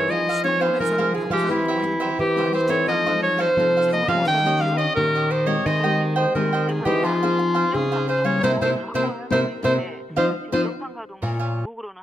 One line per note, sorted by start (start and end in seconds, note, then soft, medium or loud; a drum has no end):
0.00 0.21 C4 medium
0.00 0.21 D#4 medium
0.00 0.22 G#4 medium
0.00 0.12 C#5 medium
0.10 0.69 F3 loud
0.10 0.76 F3 medium
0.10 0.26 D#4 soft
0.10 0.27 G#4 soft
0.10 0.27 C5 soft
0.10 0.44 D#5 loud
0.10 0.27 F5 soft
0.29 0.61 G#4 soft
0.29 0.61 C5 medium
0.29 0.60 F5 medium
0.44 0.91 C4 medium
0.44 0.91 D#4 medium
0.44 0.91 G#4 medium
0.44 0.62 C#5 loud
0.61 0.78 G#4 soft
0.61 0.79 C5 medium
0.61 0.78 C5 medium
0.61 0.78 F5 medium
0.80 1.46 C3 medium
0.80 1.24 F3 medium
0.80 0.96 D#4 soft
0.80 0.96 G#4 medium
0.80 1.12 A#4 medium
0.80 0.96 C5 soft
0.80 0.97 F5 medium
0.98 1.44 C4 medium
0.98 1.44 D#4 medium
0.98 1.44 G#4 medium
0.98 1.13 G#4 medium
0.98 1.14 C5 medium
0.98 1.14 F5 medium
1.14 1.30 G#4 medium
1.14 muted cavaquinho stroke soft
1.30 1.49 F3 medium
1.30 1.48 G4 medium
1.30 1.48 G#4 medium
1.30 1.48 C5 medium
1.30 1.47 F5 medium
1.48 2.15 E3 medium
1.48 2.08 E3 medium
1.48 1.78 C4 medium
1.48 1.78 E4 medium
1.48 1.65 E4 soft
1.48 2.15 E4 medium
1.48 1.78 G4 medium
1.48 1.66 G4 soft
1.48 1.66 C5 soft
1.48 1.66 E5 soft
1.68 1.83 G4 medium
1.68 1.82 C5 medium
1.68 1.83 E5 medium
1.82 2.30 C4 soft
1.82 2.30 E4 medium
1.82 2.30 G4 medium
1.82 muted cavaquinho stroke soft
2.00 2.35 G4 medium
2.00 2.34 C5 medium
2.00 2.34 E5 medium
2.18 2.84 E3 medium
2.18 2.88 E3 medium
2.18 2.52 G4 medium
2.36 2.65 C4 medium
2.36 2.65 E4 medium
2.36 2.65 G4 medium
2.36 2.52 G4 medium
2.36 2.53 C5 medium
2.36 2.52 E5 medium
2.53 2.69 E4 soft
2.53 2.69 G4 soft
2.53 2.69 C5 soft
2.53 2.71 C5 medium
2.53 2.68 E5 medium
2.68 3.04 C4 medium
2.68 3.05 D#4 medium
2.68 2.87 G4 soft
2.68 3.05 A4 medium
2.68 2.86 C5 medium
2.68 2.87 C#5 medium
2.68 2.86 E5 medium
2.87 3.53 F3 medium
2.87 3.47 F3 loud
2.87 3.04 D#4 soft
2.87 3.04 A4 soft
2.87 3.05 C5 soft
2.87 3.20 D#5 medium
2.87 3.05 F5 soft
3.05 3.52 C4 medium
3.05 3.52 D#4 medium
3.05 3.52 A4 medium
3.05 3.39 A4 medium
3.05 3.38 C5 medium
3.05 3.37 F5 medium
3.23 3.42 C#5 loud
3.38 3.56 A4 medium
3.38 3.56 C5 medium
3.38 3.92 C5 loud
3.38 3.55 F5 medium
3.57 4.23 C3 medium
3.57 4.01 F3 medium
3.57 3.90 C4 soft
3.57 3.90 D#4 soft
3.57 3.74 D#4 soft
3.57 3.90 A4 medium
3.57 3.74 A4 soft
3.57 3.75 C5 medium
3.57 3.75 F5 soft
3.77 3.92 A4 medium
3.77 3.92 C5 medium
3.77 3.92 F5 medium
3.93 4.10 D#5 loud
3.93 muted cavaquinho stroke soft
4.08 4.27 F3 medium
4.08 4.38 A#3 medium
4.08 4.38 C#4 medium
4.08 4.38 G4 medium
4.08 4.26 A4 medium
4.08 4.25 C5 medium
4.08 4.25 F5 medium
4.08 4.27 F5 loud
4.27 4.93 D#3 medium
4.27 4.86 D#3 loud
4.27 4.43 D#4 soft
4.27 4.44 G4 soft
4.27 4.44 C#5 medium
4.27 4.44 D#5 medium
4.27 4.62 G5 loud
4.45 4.91 A#3 medium
4.45 4.91 C#4 medium
4.45 4.92 G4 medium
4.45 4.61 G4 medium
4.45 4.61 C#5 medium
4.45 4.61 D#5 medium
4.61 4.79 F5 medium
4.61 muted cavaquinho stroke soft
4.77 5.13 G4 medium
4.77 5.12 C#5 medium
4.77 4.95 D#5 medium
4.77 5.12 D#5 medium
4.95 5.62 A#2 medium
4.95 5.56 D#3 loud
4.95 5.29 A#3 soft
4.95 5.29 C#4 medium
4.95 5.29 G4 medium
4.95 5.33 A#4 loud
5.15 5.30 G4 medium
5.15 5.30 C#5 medium
5.15 5.30 D#5 medium
5.30 5.47 D#4 soft
5.30 5.47 G4 soft
5.30 5.48 C5 medium
5.30 5.46 C#5 medium
5.30 5.45 D#5 medium
5.46 5.76 G#3 medium
5.46 5.77 C4 medium
5.46 5.77 G4 medium
5.46 5.64 G4 medium
5.46 5.67 C#5 medium
5.46 5.64 C#5 medium
5.46 5.64 D#5 medium
5.66 6.32 D#3 medium
5.66 6.25 D#3 loud
5.66 5.82 G#4 soft
5.66 5.82 C5 medium
5.66 6.01 D#5 loud
5.66 5.82 D#5 soft
5.66 5.82 G5 medium
5.84 6.30 G#3 medium
5.84 6.30 C4 medium
5.84 6.31 G4 medium
5.84 6.16 C5 soft
5.84 6.16 D#5 medium
5.84 6.15 G5 medium
6.15 6.33 C5 medium
6.15 6.34 C5 medium
6.15 6.33 D#5 medium
6.15 6.33 G5 medium
6.35 6.80 D#3 medium
6.35 7.01 D#3 soft
6.35 6.82 G#3 medium
6.35 6.82 C4 medium
6.35 6.82 G4 medium
6.35 6.51 G#4 soft
6.35 6.70 A#4 medium
6.35 6.52 C5 medium
6.35 6.52 D#5 medium
6.35 6.51 G5 soft
6.53 6.68 C5 medium
6.53 6.68 D#5 medium
6.53 6.68 G5 medium
6.68 6.87 G#4 medium
6.68 muted cavaquinho stroke soft
6.85 7.04 E3 loud
6.85 7.16 C4 medium
6.85 7.16 D#4 medium
6.85 7.06 G4 medium
6.85 7.17 G#4 medium
6.85 7.03 C5 medium
6.85 7.03 D#5 medium
6.85 7.02 G5 medium
7.04 7.64 F3 loud
7.04 7.71 F3 medium
7.04 7.21 D#4 soft
7.04 7.75 F4 loud
7.04 7.21 G#4 medium
7.04 7.21 C5 soft
7.04 7.21 F5 medium
7.23 7.69 C4 medium
7.23 7.69 D#4 medium
7.23 7.70 G#4 medium
7.23 7.38 G#4 medium
7.23 7.38 C5 medium
7.23 7.39 F5 medium
7.39 muted cavaquinho stroke soft
7.54 7.90 G#4 medium
7.54 7.90 C5 medium
7.54 7.89 F5 medium
7.74 8.43 C#3 medium
7.74 8.07 C4 medium
7.74 8.07 D#4 medium
7.74 8.08 G#4 loud
7.74 8.08 G#4 medium
7.92 8.08 G#4 soft
7.92 8.08 C5 medium
7.92 8.08 F5 medium
8.08 8.25 D#4 soft
8.08 8.25 G#4 medium
8.08 8.26 C5 medium
8.08 8.24 C5 soft
8.08 8.23 F5 soft
8.24 8.43 G3 medium
8.24 8.42 A#3 medium
8.24 8.42 E4 medium
8.24 8.42 G#4 medium
8.24 8.42 C5 medium
8.24 8.43 C#5 medium
8.24 8.42 F5 medium
8.43 8.57 C3 loud
8.43 8.55 A#3 loud
8.43 8.55 C4 medium
8.43 8.55 E4 medium
8.43 8.55 A#4 medium
8.43 8.52 C5 medium
8.43 8.55 C5 medium
8.43 8.55 E5 medium
8.61 8.74 C3 loud
8.61 8.73 A#3 medium
8.61 8.73 C4 medium
8.61 8.72 E4 medium
8.61 8.73 A#4 medium
8.61 8.70 C5 medium
8.61 8.73 C5 medium
8.61 8.73 E5 medium
8.94 9.08 C3 medium
8.94 9.06 A#3 medium
8.94 9.06 C4 medium
8.94 9.06 E4 medium
8.94 9.07 A#4 medium
8.94 9.03 C5 medium
8.94 9.07 C5 medium
8.94 9.07 E5 medium
9.30 9.44 C3 medium
9.30 9.42 A#3 medium
9.30 9.42 C4 medium
9.30 9.42 E4 medium
9.30 9.43 A#4 medium
9.30 9.40 C5 medium
9.30 9.43 C5 medium
9.30 9.43 E5 medium
9.62 9.78 C3 medium
9.62 9.75 A#3 medium
9.62 9.75 C4 medium
9.62 9.75 E4 medium
9.62 9.76 A#4 medium
9.62 9.76 C5 medium
9.62 9.74 C5 medium
9.62 9.76 E5 medium
10.16 10.31 F3 medium
10.16 10.28 C4 medium
10.16 10.28 D#4 medium
10.16 10.28 F4 medium
10.16 10.28 C5 medium
10.16 10.26 C5 medium
10.16 10.28 D#5 medium
10.16 10.28 F5 medium
10.52 10.66 F3 medium
10.52 10.64 C4 medium
10.52 10.64 D#4 medium
10.52 10.64 F4 medium
10.52 10.64 C5 medium
10.52 10.61 C5 medium
10.52 10.64 D#5 medium
10.52 10.64 F5 medium
11.22 11.66 A#2 medium
11.22 11.66 A#2 loud
11.22 11.38 A#4 soft
11.22 11.38 C#5 soft
11.22 11.38 F5 medium
11.22 11.38 G#5 medium
11.39 11.66 C#5 soft
11.39 11.66 F5 soft
11.39 11.66 G#5 medium